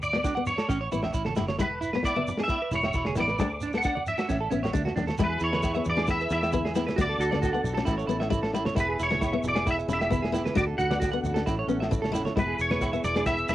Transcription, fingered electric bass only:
Already playing: D2
0.69 A1
0.92 A1
1.14 A1
1.37 F#1
1.59 E1
2.71 E1
2.95 E1
3.16 A1
3.39 D2
4.30 A1
4.51 A1
4.75 D2
4.96 D#2
5.19 E2
5.41 E2
5.86 E2
6.31 E2
6.98 D2
7.18 D2
7.64 B1
7.87 A1
8.08 A1
8.77 E1
9.00 E1
9.44 E1
9.88 E1
10.56 D2
10.78 D2
11.23 D2
11.47 A1
11.67 A1
12.37 E1
12.59 E1
13.04 E1
13.49 E1

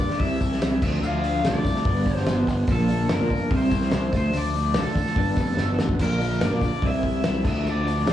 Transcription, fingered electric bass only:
0.19 C2
0.62 C2
0.82 D2
1.02 D2
1.45 C2
1.55 D3
1.65 C2
1.85 G1
2.28 G1
2.48 G1
2.67 A#1
3.10 G1
3.21 A#2
3.30 G1
3.51 C2
3.92 C2
4.12 D2
4.34 D2
4.75 C2
4.83 D3
4.95 A1
5.16 G1
5.37 F1
5.58 G1
5.79 A1
5.99 A#1
6.42 G1
6.51 A#2
6.61 A#1
6.82 C2
7.25 C2
7.45 D2
7.66 D2
8.06 C2

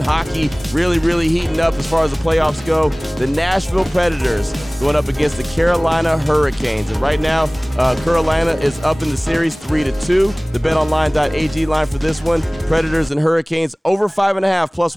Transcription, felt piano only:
0.08 G#3 C4 D#4 F4 A#4
0.25 G#3 C4 D#4 F4 C5
1.45 G#3 C4 D#4 F4 C5
1.62 G#3 C4 D#4 F4 C5
2.39 G#3 C4 D#4 F4 D#5
2.83 G#3 C4 D#4 F4 A#4
2.99 G#3 C4 D#4 F4 C5
3.78 G#3 C4 D#4 F4 F5
4.20 G#3 C4 D#4 G4 A#4
4.36 G#3 C4 D#4 G4 A#4
5.14 G#3 C4 D#4 G4 C5
5.57 G#3 C4 D#4 G4 A#4
5.74 G#3 C4 D#4 G4 A#4
6.94 G#3 C4 D#4 G4 A#4
7.11 G#3 C4 D#4 G4 A#4
7.88 G#3 C4 D#4 G4 C5
8.31 G#3 C4 D#4 G4 A#4
8.48 G#3 C4 D#4 G4 A#4
9.26 G#3 C4 D#4 G4 D#5
9.68 G#3 C4 D#4 F4 C5
9.85 G#3 C4 D#4 F4 C5
10.62 G#3 C4 D#4 F4 D#5
11.05 G#3 C4 D#4 F4 A#4
11.22 G#3 C4 D#4 F4 C5
12.42 G#3 C4 D#4 F4 C5
12.59 G#3 C4 D#4 F4 C5

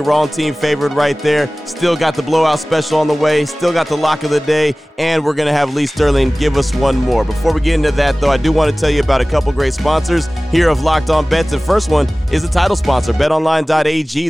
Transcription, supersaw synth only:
0.05 C#4 G#4 B4 D#5 E5 F#5
0.24 C#4 G#4 B4 D#5 E5 F#5
0.43 C#4 G#4 B4 D#5 E5 G#5
0.62 C#4 G#4 B4 D#5 E5 F#5
0.81 C#4 G#4 B4 D#5 E5 F#5
1.00 C#4 G#4 B4 D#5 E5 F#5
1.19 C#4 G#4 B4 D#5 E5 F#5
1.38 C#4 G#4 B4 D#5 E5 F#5
1.58 C#4 G#4 B4 D#5 E5 F#5
1.77 C#4 G#4 B4 D#5 E5 F#5
1.96 C#4 G#4 B4 D#5 E5 G#5
2.15 C#4 G#4 B4 D#5 E5 F#5
2.34 C#4 G#4 B4 D#5 E5 F#5
2.53 C#4 G#4 B4 D#5 E5 F#5
2.72 C#4 G#4 B4 D#5 E5 F#5
2.91 A#3 G#4 C#5 E5 A#5
3.10 A#3 G#4 C#5 E5 A#5
3.29 A#3 G#4 C#5 E5 A#5
3.49 A#3 G#4 C#5 E5 C#6
3.68 A#3 G#4 C#5 E5 A#5
3.87 A#3 G#4 C#5 E5 A#5
4.06 A#3 G#4 C#5 E5 A#5
4.25 A#3 G#4 C#5 E5 A#5
5.97 G#3 F#4 A#4 B4 G#5
6.16 G#3 F#4 A#4 B4 G#5
6.35 G#3 F#4 A#4 B4 G#5
6.54 G#3 F#4 A#4 B4 A#5
6.73 G#3 F#4 A#4 B4 G#5
6.93 G#3 F#4 A#4 B4 G#5
7.12 G#3 F#4 A#4 B4 G#5
7.31 G#3 F#4 A#4 B4 G#5
7.69 G#3 F#4 A#4 B4 G#5
7.88 G#3 F#4 A#4 B4 G#5
8.07 G#3 F#4 A#4 B4 A#5
8.26 G#3 F#4 A#4 B4 G#5
8.45 G#3 F#4 A#4 B4 G#5
8.64 G#3 F#4 A#4 B4 G#5
8.84 G#3 F#4 A#4 B4 G#5
9.03 B3 F#4 C#5 D#5 G#5
9.22 B3 F#4 C#5 D#5 G#5
9.41 B3 F#4 C#5 D#5 G#5
9.60 B3 F#4 C#5 D#5 B5
9.79 B3 F#4 C#5 D#5 G#5
9.98 B3 F#4 C#5 D#5 G#5
10.17 B3 F#4 C#5 D#5 G#5
10.36 B3 F#4 C#5 D#5 G#5
10.56 B3 F#4 C#5 D#5 G#5
10.75 B3 F#4 C#5 D#5 G#5
10.94 B3 F#4 C#5 D#5 G#5
11.13 B3 F#4 C#5 D#5 B5
11.32 B3 F#4 C#5 D#5 G#5
11.51 B3 F#4 C#5 D#5 G#5
11.70 B3 F#4 C#5 D#5 G#5
11.89 B3 F#4 C#5 D#5 G#5
12.08 C#4 G#4 B4 D#5 E5 F#5
12.28 C#4 G#4 B4 D#5 E5 F#5
12.47 C#4 G#4 B4 D#5 E5 F#5
12.66 C#4 G#4 B4 D#5 E5 G#5
12.85 C#4 G#4 B4 D#5 E5 F#5
13.04 C#4 G#4 B4 D#5 E5 F#5

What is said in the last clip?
Wrong team favored right there. Still got the blowout special on the way. Still got the lock of the day. And we're going to have Lee Sterling give us one more. Before we get into that, though, I do want to tell you about a couple great sponsors here of Locked On Bets. And first one is the title sponsor, betonline.ag.